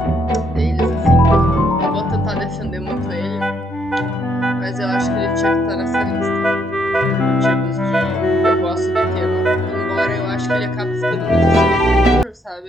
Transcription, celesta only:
X:1
M:2/4
L:1/16
Q:1/4=118
K:Bphr
V:1 name="Celesta"
f8 | [K:G] g b d'2 c' _b a2 | g4 z4 | z8 |
z8 | z8 | z8 | [K:Em] z8 |
z8 | z8 | z8 | e g b2 a g f2 |]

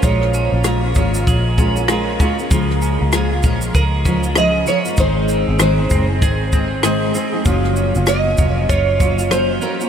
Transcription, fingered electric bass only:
X:1
M:4/4
L:1/16
Q:"Swing 16ths" 1/4=97
K:Db
V:1 name="Fingered electric bass" clef=bass
B,,,3 B,,,3 A,,,2 B,,,6 z2 | D,,3 D,,3 B,,,2 D,,6 z2 | A,,,3 A,,,3 G,,,2 A,,,6 z2 | G,,,3 G,,,3 F,,,2 G,,,6 z2 |]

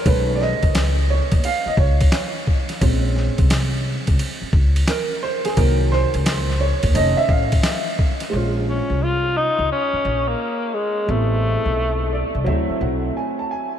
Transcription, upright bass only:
X:1
M:4/4
L:1/16
Q:"Swing 16ths" 1/4=87
K:Bbm
V:1 name="Upright bass" clef=bass
=B,,,3 ^C,,4 ^D,, z2 C,,2 z4 | B,,,3 C,,4 D,, z2 D,,2 z4 | C,,3 D,,4 E,, F,,, z =A,,,2 z4 | B,,,3 C,,4 D,, z2 B,,,2 z4 |
=A,,,3 =B,,,4 C,, =D,, z _C,,2 z4 |]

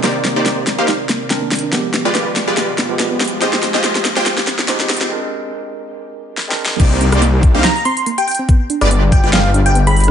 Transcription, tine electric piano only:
X:1
M:4/4
L:1/16
Q:"Swing 16ths" 1/4=142
K:Cm
V:1 name="Tine electric piano"
[E,CBd]12 [E,CDB]4 | [F,A,=B,G]8- [F,A,B,G]3 [F,A,B,G] z4 | [F,A,EG]12 [F,A,EG]4 | [A,CDB]8- [A,CDB]3 z2 [A,CDB]3 |
z16 | z16 |]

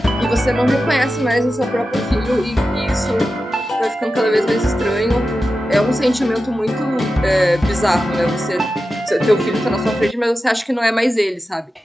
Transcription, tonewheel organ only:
X:1
M:4/4
L:1/8
Q:"Swing 16ths" 1/4=95
K:Dmix
V:1 name="Tonewheel organ"
[B,^CG]3 z2 [B,CG]2 z | [A,B,=F]3 z2 [A,B,F]2 z | [F,CE]3 z2 [F,CE]2 z | [F,CE]3 z2 [F,Ce]2 z |]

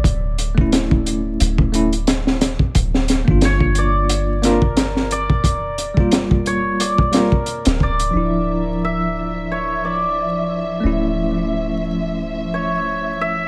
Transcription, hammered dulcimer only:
X:1
M:4/4
L:1/8
Q:"Swing 16ths" 1/4=89
K:Dm
V:1 name="Hammered dulcimer"
z8 | z2 ^c d2 B2 d- | d3 ^c d B2 d- | d2 e2 ^c d2 z |
z4 z ^c2 e |]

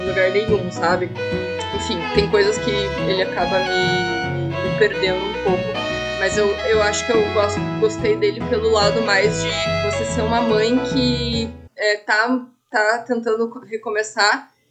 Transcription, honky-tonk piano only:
X:1
M:4/4
L:1/8
Q:"Swing" 1/4=144
K:E
V:1 name="Honky-tonk piano"
z3 [F,B,DFB] z4 | z3 [G,B,EGB] z4 | z3 [^A,CEF^A] z4 | z3 [A,B,DFA] z4 |
z2 [G,B,EFG]3 z3 | [G,B,EGB]4- [G,B,EGB] z3 | z3 [B,CEAB] z4 |]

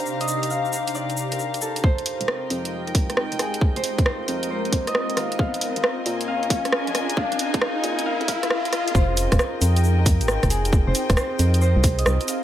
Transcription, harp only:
X:1
M:4/4
L:1/16
Q:"Swing 16ths" 1/4=135
K:Fm
V:1 name="Harp"
z e2 z f2 z2 =d2 z B2 z =A z | c2 z6 z B2 z B z A2 | z c2 z c2 z2 c2 z e2 z f z | f2 z6 f2 z6 |
f2 z2 f2 z2 f2 f2 f2 f2 | c2 z6 z B2 z B z A2 | z c2 z c2 z2 c2 z e2 z f z |]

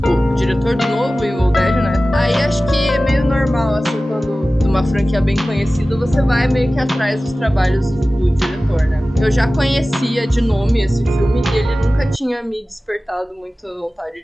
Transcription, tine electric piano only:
X:1
M:4/4
L:1/16
Q:"Swing 16ths" 1/4=79
K:Bbm
V:1 name="Tine electric piano"
B4 f4 =e3 =d3 _d c- | c6- c z8 z | z16 | z16 |]
V:2 name="Tine electric piano" clef=bass
[D,A,C]6 z2 [F,=A,=B,]2 z6 | [E,B,=D]6 z2 [E,=A,C]2 z6 | [D,A,C]6 z8 z2 | [D,A,C]2 z12 z2 |]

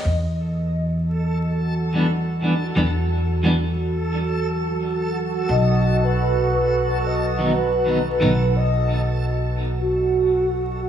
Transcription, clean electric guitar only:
X:1
M:4/4
L:1/16
Q:"Swing 16ths" 1/4=88
K:Bphr
V:1 name="Clean electric guitar"
z8 z3 [E,G,B,D] z2 [E,G,B,D] z | [E,G,B,D] z3 [E,G,B,D] z8 z3 | z8 z3 [^D,F,B,^D] z2 [D,F,B,D] z | [^D,F,B,^D] z12 z3 |]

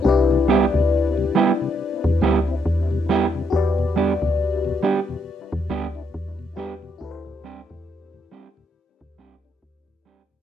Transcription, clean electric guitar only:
X:1
M:4/4
L:1/8
Q:"Swing 16ths" 1/4=69
K:Clyd
V:1 name="Clean electric guitar"
z [G,B,EG] z [G,B,EG] z [G,B,EG] z [G,B,EG] | z [G,B,DG] z [G,B,DG] z [G,B,DG] z [G,B,DG] | z [G,CDG] z [G,CDG] z [G,CDG] z [G,CDG] |]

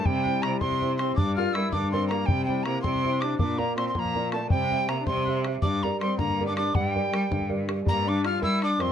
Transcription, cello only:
X:1
M:6/8
L:1/16
Q:3/8=107
K:Gdor
V:1 name="Cello" clef=bass
C,4 C,2 C,6 | G,,4 G,2 G,,6 | C,4 C,2 C,6 | B,,4 B,,2 B,,6 |
C,4 C,2 C,6 | G,,4 G,2 G,,6 | G,,4 G,2 G,,6 | G,,6 G,4 F,, z |]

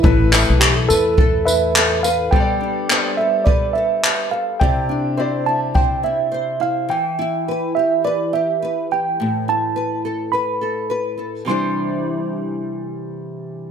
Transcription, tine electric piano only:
X:1
M:4/4
L:1/8
Q:"Swing 16ths" 1/4=105
K:C
V:1 name="Tine electric piano"
E z G A2 [Be]2 f | g3 e d e2 f | g3 a g e2 f | g3 e d e2 g- |
g a2 z b3 z | c'8 |]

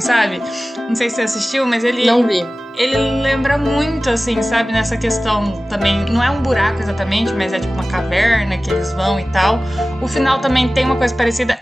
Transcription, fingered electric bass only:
X:1
M:4/4
L:1/16
Q:"Swing 16ths" 1/4=83
K:Am
V:1 name="Fingered electric bass" clef=bass
z16 | A,,,3 A,,,6 z A,,,6 | E,,,3 E,,,6 z B,,,4 C,,2 | D,,3 D,,6 z D,,6 |]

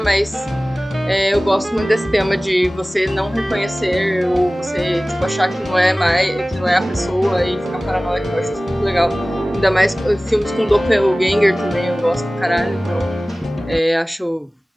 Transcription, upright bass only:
X:1
M:4/4
L:1/8
Q:"Swing" 1/4=139
K:Dm
V:1 name="Upright bass" clef=bass
D,,2 C,,2 =B,,, z ^D,,2 | E,,2 D,, z _E,,2 _D,,2 | D,,2 F,,2 E,,2 D,,2 | A,,2 G,,2 D,,2 ^F,,2 |
[K:Gm] G,,2 D,,2 G,,,2 A,,, z | =E,,,2 G,,,2 A,,,2 ^C,,2 | D,,2 E,,2 F,,2 A,,2 | B,,2 G,,2 F,,2 (3D,, B,,, _A,,, |]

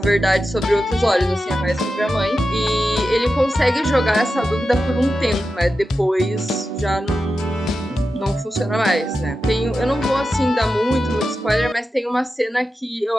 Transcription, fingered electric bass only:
X:1
M:4/4
L:1/16
Q:1/4=102
K:Edor
V:1 name="Fingered electric bass" clef=bass
A,,,6 E,, z F,, z D,,2 z2 G,,, z | ^A,,,6 E,, z F,, z ^D,,2 z2 D,, z | E,,6 B,,, z C, z A,,2 z2 D,, z | E,,6 B,,, z C, z A,,2 z2 D,, z |
B,,,6 F,, z A,, z ^D,,2 z2 B,,, z |]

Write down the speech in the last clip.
verdade sobre outros olhos, assim, é mais sobre a mãe. E ele consegue jogar essa dúvida por um tempo, mas depois já não, não funciona mais, né? Tem, eu não vou, assim, dar muito, muito spoiler, mas tem uma cena que eu